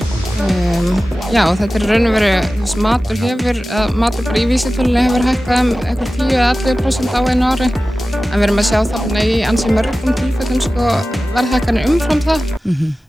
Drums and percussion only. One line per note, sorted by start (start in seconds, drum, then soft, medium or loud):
0.01 kick loud
0.01 closed hi-hat medium
0.01 crash loud
0.01 shaker soft
0.25 open hi-hat loud
0.25 shaker medium
0.38 closed hi-hat medium
0.38 shaker soft
0.49 kick loud
0.49 snare loud
0.49 closed hi-hat medium
0.49 shaker soft
0.63 shaker soft
0.74 open hi-hat loud
0.74 shaker medium
0.87 closed hi-hat medium
0.87 shaker soft
0.98 kick loud
0.98 closed hi-hat medium
0.98 shaker soft
1.11 shaker soft
1.22 open hi-hat loud
1.22 shaker medium
1.35 closed hi-hat medium
1.35 shaker soft
1.46 kick loud
1.46 snare loud
1.46 closed hi-hat medium
1.46 shaker soft
1.59 kick medium
1.59 shaker soft
1.70 open hi-hat loud
1.70 shaker medium
1.84 closed hi-hat medium
1.84 shaker soft
1.95 kick loud
1.95 closed hi-hat medium
1.95 shaker soft
2.18 kick medium
2.18 snare medium
2.18 open hi-hat loud
2.18 shaker medium
2.32 closed hi-hat medium
2.32 shaker soft
2.43 kick loud
2.43 snare loud
2.43 closed hi-hat medium
2.43 shaker soft
2.56 shaker soft
2.67 open hi-hat loud
2.67 shaker medium
2.80 closed hi-hat medium
2.80 shaker soft
2.91 kick loud
2.91 closed hi-hat medium
2.91 shaker soft
3.05 open hi-hat medium
3.05 shaker soft
3.16 open hi-hat loud
3.16 shaker medium
3.29 closed hi-hat medium
3.29 shaker soft
3.39 kick loud
3.39 snare loud
3.39 closed hi-hat medium
3.39 shaker soft
3.53 shaker soft
3.64 open hi-hat loud
3.64 shaker medium
3.77 closed hi-hat medium
3.77 shaker soft
3.88 kick loud
3.88 closed hi-hat medium
3.88 shaker soft
4.12 open hi-hat loud
4.12 shaker medium
4.26 closed hi-hat medium
4.26 shaker soft
4.36 kick loud
4.36 snare loud
4.36 closed hi-hat medium
4.36 shaker soft
4.50 shaker soft
4.61 open hi-hat loud
4.61 shaker medium
4.74 closed hi-hat medium
4.74 shaker soft
4.85 kick loud
4.85 closed hi-hat medium
4.85 shaker soft
4.98 shaker soft
5.09 open hi-hat loud
5.09 shaker medium
5.22 closed hi-hat medium
5.22 shaker soft
5.33 kick loud
5.33 snare loud
5.33 closed hi-hat medium
5.33 shaker soft
5.47 kick medium
5.47 shaker soft
5.58 open hi-hat loud
5.58 shaker medium
5.71 closed hi-hat medium
5.71 shaker soft
5.82 kick loud
5.82 closed hi-hat soft
5.82 shaker soft
6.06 kick medium
6.06 snare medium
6.06 open hi-hat loud
6.06 shaker medium
6.19 closed hi-hat medium
6.19 shaker soft
6.30 kick loud
6.30 snare loud
6.30 closed hi-hat medium
6.30 shaker soft
6.43 shaker soft
6.54 open hi-hat loud
6.54 shaker medium
6.68 closed hi-hat medium
6.68 shaker soft
6.78 kick loud
6.78 closed hi-hat medium
6.78 shaker soft
6.92 open hi-hat medium
6.92 shaker soft
7.03 open hi-hat loud
7.03 shaker medium
7.16 closed hi-hat medium
7.16 shaker soft
7.26 kick loud
7.26 snare loud
7.26 closed hi-hat medium
7.26 shaker soft
7.40 shaker soft
7.51 open hi-hat loud
7.51 shaker medium
7.64 closed hi-hat medium
7.64 shaker soft
7.75 kick loud
7.75 closed hi-hat soft
7.75 shaker soft
8.00 open hi-hat loud
8.00 shaker medium
8.13 closed hi-hat medium
8.13 shaker soft
8.23 kick loud
8.23 snare loud
8.23 closed hi-hat medium
8.23 shaker soft
8.37 shaker soft
8.48 open hi-hat loud
8.48 shaker medium
8.61 closed hi-hat medium
8.61 shaker soft
8.72 kick loud
8.72 closed hi-hat soft
8.72 shaker soft
8.85 shaker soft
8.96 open hi-hat loud
8.96 shaker medium
9.10 closed hi-hat medium
9.10 shaker soft
9.20 kick loud
9.20 snare loud
9.20 closed hi-hat medium
9.20 shaker soft
9.34 kick medium
9.34 shaker soft
9.45 open hi-hat loud
9.45 shaker medium
9.58 closed hi-hat medium
9.58 shaker soft
9.69 kick loud
9.69 closed hi-hat soft
9.69 shaker soft
9.93 kick medium
9.93 snare medium
9.93 open hi-hat loud
9.93 shaker medium
10.06 closed hi-hat medium
10.06 shaker soft
10.17 kick loud
10.17 snare loud
10.17 closed hi-hat medium
10.17 shaker soft
10.31 shaker soft
10.42 open hi-hat loud
10.42 shaker medium
10.55 closed hi-hat medium
10.55 shaker soft
10.66 kick loud
10.66 closed hi-hat medium
10.66 shaker soft
10.79 open hi-hat medium
10.79 shaker soft
10.90 open hi-hat loud
10.90 shaker medium
11.03 closed hi-hat medium
11.03 shaker soft
11.14 kick loud
11.14 snare loud
11.14 closed hi-hat medium
11.14 shaker soft
11.27 shaker soft
11.38 open hi-hat loud
11.38 shaker medium
11.52 closed hi-hat medium
11.52 shaker soft
11.62 kick loud
11.62 closed hi-hat medium
11.62 shaker soft
11.87 open hi-hat loud
11.87 shaker medium
12.00 closed hi-hat medium
12.00 shaker soft
12.10 kick loud
12.10 snare loud
12.10 closed hi-hat medium
12.10 shaker soft
12.24 shaker soft
12.35 open hi-hat loud
12.35 shaker medium
12.48 closed hi-hat medium
12.48 shaker soft